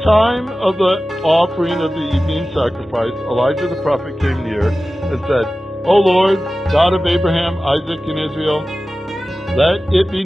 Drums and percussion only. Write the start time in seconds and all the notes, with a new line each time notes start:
0.05 tabla tin, tabla ge
0.26 tabla na
0.37 tabla ke
0.47 tabla na
0.69 tabla na
0.89 tabla tin
1.10 tabla na
1.31 tabla tin
1.51 tabla na
1.71 tabla na
2.13 tabla tin, tabla ge
2.54 tabla tin, tabla ge
2.75 tabla na
2.95 tabla na
3.38 tabla tin
3.79 tabla tin
3.99 tabla na
4.21 tabla na, tabla ge
4.42 tabla ge
4.61 tabla tin, tabla ge
5.02 tabla tin, tabla ge
5.23 tabla na
5.43 tabla na
5.85 tabla tin
6.25 tabla tin
6.46 tabla na
6.66 tabla na, tabla ge
6.87 tabla ge
7.07 tabla tin, tabla ge
7.47 tabla tin, tabla ge
7.68 tabla na
7.77 tabla ke
7.87 tabla te
7.98 tabla te
8.07 tabla ke
8.18 tabla te
8.28 tabla tin
8.47 tabla na
8.68 tabla tin
8.88 tabla na
9.08 tabla te
9.18 tabla te
9.28 tabla ke
9.38 tabla te
9.48 tabla tin, tabla ge
9.88 tabla tin, tabla ge
10.09 tabla na